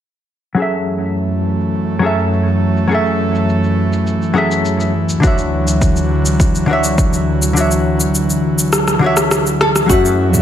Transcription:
0.55 analog synth pad E3 A3, hollow-body jazz guitar F#3 C#4 G#4, shaker
0.59 analog synth pad F#2, hollow-body jazz guitar A4 E5
0.73 shaker
1.02 shaker
1.17 shaker
1.32 shaker
1.60 shaker
1.75 shaker
1.90 shaker
1.99 hollow-body jazz guitar F#3 C#4 G#4
2.05 hollow-body jazz guitar A4 E5
2.19 shaker
2.33 shaker
2.48 shaker
2.77 shaker
2.87 hollow-body jazz guitar F#3 C#4 G#4, shaker
2.93 hollow-body jazz guitar A4 E5
3.06 shaker
3.35 shaker
3.49 shaker
3.64 shaker
3.93 shaker
4.07 shaker
4.22 shaker
4.34 hollow-body jazz guitar F#3 C#4 G#4 A4
4.38 hollow-body jazz guitar E5
4.51 shaker
4.65 shaker
4.80 shaker
4.95 analog synth pad D2 F#3
5.09 shaker
5.20 hollow-body jazz guitar D3 D4 F#4, kick, shaker
5.25 hollow-body jazz guitar C#5 E5
5.38 shaker
5.68 shaker
5.82 kick, shaker
5.96 shaker
6.26 shaker
6.40 kick, shaker
6.55 shaker
6.66 hollow-body jazz guitar D3 D4 F#4
6.71 hollow-body jazz guitar C#5 E5
6.84 shaker
6.98 kick, shaker
7.13 shaker
7.42 shaker
7.53 hollow-body jazz guitar D3 D4 F#4, shaker
7.58 hollow-body jazz guitar C#5 E5
7.71 shaker
8.00 shaker
8.15 shaker
8.30 shaker
8.59 shaker
8.73 cross-stick, shaker
8.88 cross-stick, shaker
8.99 hollow-body jazz guitar D3 D4 F#4
9.04 hollow-body jazz guitar C#5 E5
9.17 cross-stick, shaker
9.31 cross-stick, shaker
9.47 shaker
9.61 nylon-string guitar A4, cross-stick
9.76 cross-stick, shaker
9.86 fretless electric bass F#2, hollow-body jazz guitar F#3 C#4 G#4, analog synth pad F#3 A3 E4, nylon-string guitar F#4, kick, shaker
9.91 hollow-body jazz guitar A3 E5
10.05 shaker
10.33 fretless electric bass E2, mid tom, shaker

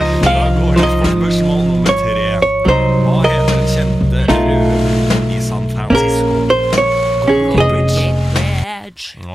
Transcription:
Already playing: upright bass C#2, hollow-body jazz guitar F3 F4
0.00 hollow-body jazz guitar D#4 D#5
0.21 upright bass C2, snare, hi-hat pedal
0.26 hollow-body jazz guitar F5
0.76 hollow-body jazz guitar F3 D#4, snare
0.83 hollow-body jazz guitar D#5
1.04 upright bass G#1, brush sweep, snare
1.86 hollow-body jazz guitar C#5, snare, hi-hat pedal
2.42 hollow-body jazz guitar C#5
2.65 upright bass C2, hollow-body jazz guitar F#3 A#3 C5, brush sweep
2.70 hollow-body jazz guitar D#4
3.24 hollow-body jazz guitar A#4 D#5
3.48 snare, hi-hat pedal
4.01 upright bass C2
4.28 upright bass B1, hollow-body jazz guitar A3 D#4 F4, brush sweep, snare
5.10 snare, hi-hat pedal
5.90 upright bass A#1, hollow-body jazz guitar A#3 C#4, brush sweep
5.94 hollow-body jazz guitar G#4 A#4
6.50 hollow-body jazz guitar C5
6.73 snare, hi-hat pedal
6.78 hollow-body jazz guitar C#5
7.28 hollow-body jazz guitar C#4 G#4
7.54 upright bass F1, hollow-body jazz guitar G#4, brush sweep
7.60 hollow-body jazz guitar D#5
8.36 snare, hi-hat pedal

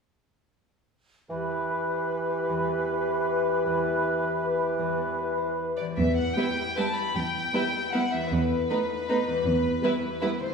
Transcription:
1.30 harp E2, bassoon E3, clarinet G4, oboe B4, flute section B5
1.50 harp G4
1.70 harp B4
1.91 harp C5
2.11 harp B4
2.30 harp G4
2.49 harp E2
2.67 harp B3
2.88 harp B4
3.09 harp C5
3.28 harp B4
3.47 harp G4
3.66 harp E2
3.84 harp B3
4.03 harp B4
4.22 harp C5
4.42 harp B4
4.61 harp G4
4.79 harp E2
4.97 harp B3
5.18 harp B4
5.38 harp C5
5.59 harp B4
5.78 harp E2 G4, violin section D5
5.86 harp B3
5.90 harp G4
5.95 cello section E2, harp B4, violin section E5
6.16 violin section F#5
6.36 viola section G3 B3, violin section E4 B4 G5
6.77 viola section G3 B3, violin section E4 B4 A5
6.98 violin section B5
7.15 cello section E2, violin section G5
7.54 viola section G3 B3, violin section E4 B4
7.93 viola section G3 B3, violin section E4 B4 F#5
8.13 harp E2, violin section E5
8.18 harp D#4
8.22 harp A4
8.27 harp B4
8.31 cello section E2, violin section B4
8.70 viola section A3 B3, violin section D#4 B4
9.09 viola section A3 B3, violin section D#4 B4
9.27 harp E2
9.31 harp B3
9.36 harp G4
9.41 harp B4
9.45 cello section E2
9.83 viola section G3 B3, violin section E4 B4
10.21 viola section G3 B3, violin section E4 B4
10.40 harp D3, violin section C5
10.45 harp B3
10.49 harp F#4

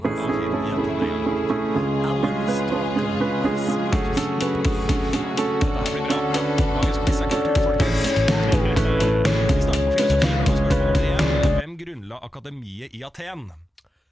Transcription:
0.04 grand piano A1 A2 A3 C#4 E4 G#4, string section C#3 A3 E4 G#4
0.28 grand piano A3 C#4 E4 G#4
0.52 grand piano A3 C#4 E4 A4
0.77 grand piano A3 C#4 E4 G#4
1.01 grand piano A3 C#4 E4 G#4
1.26 grand piano A3 C#4 E4 G#4
1.50 grand piano A3 C#4 E4 G#4
1.74 grand piano C#2 C#3 G#3 C#4 F4 G#4, string section C#3 G#3 F4
2.23 grand piano G#3 C#4 F4 G#4
2.47 grand piano G#3 C#4 F4 B4
2.71 grand piano G#3 C#4 F4 B4
2.96 grand piano G#3 C#4 F4 G#4
3.20 grand piano G#3 C#4 F4 B4
3.44 grand piano G#3 C#4 F4 G#4
3.68 grand piano G#3 C#4 F4 G#4
3.92 grand piano F#1 F#2 A3 C#4 F#4 G#4, string section A3 F#4, kick, closed hi-hat
4.16 grand piano A3 C#4 F#4 A4, closed hi-hat
4.40 grand piano A3 C#4 F#4 B4, closed hi-hat
4.65 grand piano A3 C#4 F#4 G#4, kick, closed hi-hat
4.89 grand piano A3 C#4 F#4 G#4, kick, closed hi-hat
5.13 grand piano A3 C#4 F#4 G#4, closed hi-hat
5.37 grand piano A3 C#4 F#4 A4, closed hi-hat
5.61 grand piano D2 D3 C#4 D4 F#4, string section D3 A4, kick, closed hi-hat
5.86 closed hi-hat
6.10 grand piano C#4 D4 F#4 A4, closed hi-hat
6.34 grand piano C#4 D4 F#4 B4, closed hi-hat
6.58 grand piano C#4 D4 F#4, kick, closed hi-hat
6.82 grand piano C#4 D4 F#4 A4, kick, closed hi-hat
7.07 grand piano C#4 D4 F#4 A4, kick, closed hi-hat
7.31 grand piano C#4 D4 F#4 A4, soft synth lead D5, closed hi-hat
7.55 grand piano D4 F#4, kick, closed hi-hat
7.80 picked electric bass A1, grand piano A2 A3 C#4 E4 G#4, soft synth lead C#5, kick, closed hi-hat, crash
8.04 grand piano A3 C#4 E4 G#4, soft synth lead C#5, closed hi-hat
8.16 picked electric bass A1, closed hi-hat
8.28 picked electric bass A1, grand piano A3 C#4 E4 F#4, snare, closed hi-hat
8.52 picked electric bass A1, grand piano A3 C#4 E4 G#4, soft synth lead B4, kick, closed hi-hat
8.76 picked electric bass A1, grand piano A3 C#4 E4 B4, soft synth lead B4, kick, closed hi-hat
9.00 picked electric bass A1, grand piano A3 C#4 E4 A4, closed hi-hat
9.24 picked electric bass A1, grand piano A3 C#4 E4 G#4, soft synth lead C#5, snare, closed hi-hat
9.49 picked electric bass C#2, grand piano C#3 G#3 C#4 F4 G#4, kick, closed hi-hat
9.73 soft synth lead C#5, closed hi-hat
9.98 grand piano G#3 C#4 F4 B4, closed hi-hat
10.09 picked electric bass C#2, closed hi-hat
10.22 picked electric bass C#2, grand piano G#3 C#4 F4 B4, soft synth lead F5, snare, closed hi-hat
10.46 picked electric bass C#2, grand piano G#3 C#4 F4 G#4, soft synth lead C#5, kick, closed hi-hat
10.70 picked electric bass C#2, grand piano G#3 C#4 F4 B4, kick, closed hi-hat
10.94 picked electric bass C#2, grand piano G#3 C#4 F4 G#4, kick, closed hi-hat
11.19 picked electric bass C#2, grand piano G#3 C#4 F4 G#4, soft synth lead D5, snare, closed hi-hat
11.43 picked electric bass C#2, grand piano G#3 C#4 F4 G#4, kick, closed hi-hat

